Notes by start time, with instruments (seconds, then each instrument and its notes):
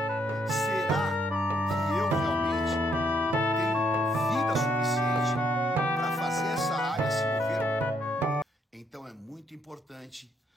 Already playing: cello A2, bassoon C#4, recorder A5
0.09 oboe B4
0.29 frame drum
0.48 bassoon C#4, oboe A4, recorder A5, frame drum
0.89 cello G2, bassoon D4, oboe A#4, recorder A#5, frame drum
1.11 oboe A#4
1.30 bassoon D4, oboe D5, recorder B5
1.35 recorder A#5
1.50 frame drum
1.70 oboe E5, frame drum
1.91 oboe D5
2.11 cello E2, bassoon E4, oboe G4, recorder B5, frame drum
2.52 oboe A4
2.72 frame drum
2.92 bassoon E4, oboe G4, recorder B5, frame drum
3.33 cello A2, bassoon E4, oboe A4, recorder A5, frame drum
3.53 oboe A4
3.74 oboe C#5
3.94 frame drum
4.14 bassoon E4, oboe D5, recorder A5, frame drum
4.34 oboe C#5, recorder G5
4.55 cello B2, bassoon D4, oboe F#4, recorder F#5, frame drum
4.96 oboe G4
5.16 frame drum
5.35 bassoon D4, oboe F#4, recorder F#5, frame drum
5.56 bassoon C#4
5.76 cello E3, bassoon B3, oboe G4, recorder G5, frame drum
5.97 oboe G4
6.17 bassoon B3, oboe B4, recorder G5
6.37 frame drum
6.57 oboe C#5, recorder F#5, frame drum
6.78 oboe B4
6.98 cello A2, bassoon C#4, oboe A4, recorder E5, frame drum
7.39 oboe B4
7.60 oboe A4, frame drum
7.80 oboe B4, frame drum
8.01 oboe C#5
8.21 cello D3, bassoon D4, oboe D5, recorder F#5, frame drum